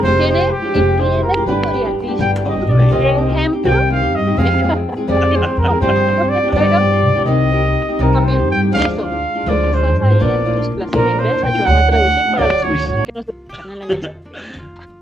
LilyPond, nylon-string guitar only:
\new Staff \with { instrumentName = "Nylon-string guitar" } { \time 6/8 \key c \minor \tempo 4. = 83 <f, c f aes f' g'>8 <f aes f' g'>16 <f aes f' g'>8 <f aes f' g'>16 <f, c f aes f' g'>8 <f aes f' g'>16 <f aes f' g'>8 <f aes f' g'>16 | <g, d g b d' g'>8 <g b d' g'>16 <g b d' g'>8 <g b d' g'>16 <g, d g b d' g'>8 <g b d' g'>16 <g b d' g'>8 <g b d' g'>16 | <c ees c' ees' g'>8 <ees c' ees' g'>16 <c' ees' g'>8 <c' ees' g'>16 <c ees c' ees' g'>8 <ees c' ees' g'>16 <c' ees' g'>8 <c' ees' g'>16 | <f, c f aes c' aes'>8 <f aes c' aes'>16 <f aes c' aes'>8 <f aes c' aes'>16 <f, c f aes c' aes'>8 <f aes c' aes'>16 <f aes c' aes'>8 <f aes c' aes'>16 |
<g, d f c' d' g'>8 <f c' d' g'>16 <f c' d' g'>8 <f c' d' g'>16 <g, d f b d' g'>8 <f b d' g'>16 <f b d' g'>8 <f b d' g'>16 | <c ees c' ees' g'>8 <ees c' ees' g'>16 g'8 <c' ees' g'>16 <c ees c' ees' g'>8 <ees c' ees' g'>16 <c' ees' g'>8 <c' ees' g'>16 | <d f aes d' f'>8 <f aes d' f'>16 <aes d' f'>8 <aes d' f'>16 <d f aes d' f'>8 <f aes d' f'>16 <aes d' f'>8 <aes d' f'>16 | <bes, f bes d' f'>8 <f bes d' f'>16 <bes d' f'>8 <bes d' f'>16 <bes, f bes d' f'>8 <f bes d' f'>16 <bes d' f'>8 <bes d' f'>16 |
<d fis a d' fis'>8 <fis a d' fis'>16 <a d' fis'>8 <a d' fis'>16 <d fis a d' fis'>8 <fis a d' fis'>16 <a d' fis'>8 <a d' fis'>16 | }